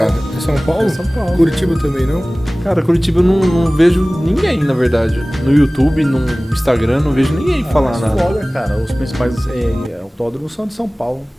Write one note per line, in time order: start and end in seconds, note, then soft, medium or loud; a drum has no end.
0.00 0.59 D#6 medium
0.09 0.24 C2 loud
0.09 0.68 G3 medium
0.09 0.69 A#3 medium
0.09 0.69 C4 medium
0.09 0.69 D#4 medium
0.09 0.69 A#4 medium
0.09 kick loud
0.09 closed hi-hat medium
0.09 crash loud
0.09 downlifter medium
0.33 0.40 C3 loud
0.33 closed hi-hat medium
0.45 0.52 C3 medium
0.45 kick medium
0.56 0.72 C2 loud
0.56 0.67 F6 loud
0.56 snare medium
0.56 clap loud
0.56 closed hi-hat loud
0.80 0.96 C3 medium
0.80 1.78 G6 loud
0.80 closed hi-hat medium
1.04 1.20 C2 loud
1.04 closed hi-hat loud
1.28 1.53 C3 loud
1.28 1.73 G3 medium
1.28 1.73 A#3 medium
1.28 1.73 C4 medium
1.28 1.73 D#4 medium
1.28 1.73 A#4 medium
1.28 kick loud
1.28 closed hi-hat medium
1.52 1.67 C2 loud
1.52 snare loud
1.52 clap loud
1.52 closed hi-hat medium
1.75 2.01 C3 loud
1.75 2.20 D#6 medium
1.75 kick loud
1.75 closed hi-hat medium
1.99 2.15 A#1 medium
1.99 2.59 G#3 medium
1.99 2.59 A#3 medium
1.99 2.59 D4 medium
1.99 2.59 F4 medium
1.99 2.59 A#4 medium
1.99 kick loud
1.99 closed hi-hat medium
2.23 2.31 A#2 loud
2.23 closed hi-hat medium
2.35 2.43 A#2 loud
2.35 kick medium
2.47 2.62 A#1 loud
2.47 snare loud
2.47 clap loud
2.47 closed hi-hat loud
2.71 2.86 A#2 loud
2.71 closed hi-hat medium
2.94 3.20 A#1 loud
2.94 closed hi-hat loud
3.18 3.44 A#2 loud
3.18 3.63 G#3 loud
3.18 3.63 A#3 medium
3.18 3.63 D4 medium
3.18 3.63 F4 medium
3.18 3.63 G#4 loud
3.18 kick loud
3.18 closed hi-hat medium
3.42 3.68 A#1 loud
3.42 3.53 C6 loud
3.42 snare loud
3.42 clap loud
3.42 closed hi-hat medium
3.66 3.82 A#2 loud
3.66 4.10 D6 loud
3.66 kick loud
3.66 closed hi-hat medium
3.90 4.05 D#2 loud
3.90 4.49 G3 medium
3.90 4.50 A#3 medium
3.90 4.50 D4 medium
3.90 4.50 D#4 medium
3.90 4.50 A#4 medium
3.90 kick loud
3.90 closed hi-hat medium
4.13 4.21 D#3 loud
4.13 closed hi-hat medium
4.26 4.33 D#3 loud
4.26 kick medium
4.37 4.53 D#2 loud
4.37 4.62 D#6 loud
4.37 snare medium
4.37 clap loud
4.37 closed hi-hat loud
4.61 4.77 D#3 loud
4.61 4.86 G#6 loud
4.61 closed hi-hat medium
4.85 5.10 D#2 loud
4.85 5.20 G6 loud
4.85 closed hi-hat loud
5.09 5.34 D#3 loud
5.09 5.54 G3 medium
5.09 5.54 A#3 medium
5.09 5.54 D4 medium
5.09 5.54 D#4 medium
5.09 5.54 A#4 medium
5.09 kick loud
5.09 closed hi-hat medium
5.21 5.55 G6 loud
5.33 5.48 D#2 loud
5.33 snare loud
5.33 clap loud
5.33 closed hi-hat medium
5.56 5.72 D#3 loud
5.56 6.05 G6 loud
5.56 kick loud
5.56 closed hi-hat medium
5.80 5.96 D#2 loud
5.80 6.40 G3 medium
5.80 6.40 A#3 medium
5.80 6.40 D4 medium
5.80 6.40 D#4 medium
5.80 6.40 A#4 medium
5.80 kick loud
5.80 closed hi-hat medium
6.04 6.12 D#3 loud
6.04 6.29 F6 loud
6.04 closed hi-hat medium
6.16 6.29 D#3 loud
6.16 kick medium
6.28 6.43 D#2 loud
6.28 6.52 G6 loud
6.28 snare loud
6.28 clap loud
6.28 closed hi-hat loud
6.52 6.67 D#3 loud
6.52 6.74 D#6 loud
6.52 kick loud
6.52 closed hi-hat medium
6.75 6.91 D#2 loud
6.75 7.25 D#6 loud
6.75 closed hi-hat loud
6.99 7.15 D#3 loud
6.99 7.44 G3 medium
6.99 7.44 A#3 medium
6.99 7.44 D4 medium
6.99 7.44 D#4 medium
6.99 7.44 F4 medium
6.99 kick loud
6.99 closed hi-hat medium
7.11 closed hi-hat medium
7.23 7.39 D#2 loud
7.23 7.48 D6 medium
7.23 snare medium
7.23 clap loud
7.23 closed hi-hat medium
7.47 7.72 D#3 loud
7.47 8.14 D#6 medium
7.47 kick loud
7.47 open hi-hat medium
7.70 7.86 C2 loud
7.70 8.30 G3 medium
7.70 8.30 A#3 medium
7.70 7.79 C4 medium
7.70 8.31 C4 medium
7.70 8.31 D#4 medium
7.70 8.31 A#4 medium
7.70 kick loud
7.70 closed hi-hat medium
7.95 8.02 C3 loud
7.95 muted clean electric guitar stroke soft
7.95 closed hi-hat medium
8.06 8.14 C3 loud
8.06 8.15 D#4 medium
8.06 kick medium
8.18 8.34 C2 loud
8.18 8.43 F6 loud
8.18 muted clean electric guitar stroke soft
8.18 snare medium
8.18 clap loud
8.18 closed hi-hat loud
8.30 8.38 G4 medium
8.42 8.58 C3 loud
8.42 8.50 D#4 medium
8.42 9.40 G6 loud
8.42 closed hi-hat medium
8.66 8.82 C2 loud
8.66 closed hi-hat loud
8.89 9.15 C3 loud
8.89 9.34 G3 medium
8.89 9.35 A#3 medium
8.89 8.98 C4 medium
8.89 9.35 C4 medium
8.89 9.35 D#4 medium
8.89 9.35 A#4 medium
8.89 kick loud
8.89 closed hi-hat medium
9.14 9.29 C2 loud
9.14 snare medium
9.14 clap loud
9.14 closed hi-hat medium
9.25 9.34 A#3 medium
9.37 9.53 C3 loud
9.37 9.82 D#6 medium
9.37 muted clean electric guitar stroke soft
9.37 kick loud
9.37 closed hi-hat medium
9.49 9.57 C4 medium
9.61 9.77 F1 loud
9.61 9.86 G#3 medium
9.61 9.86 C4 medium
9.61 9.86 D#4 medium
9.61 9.86 F4 medium
9.61 9.86 C5 medium
9.61 kick loud
9.61 closed hi-hat medium
9.73 muted clean electric guitar stroke soft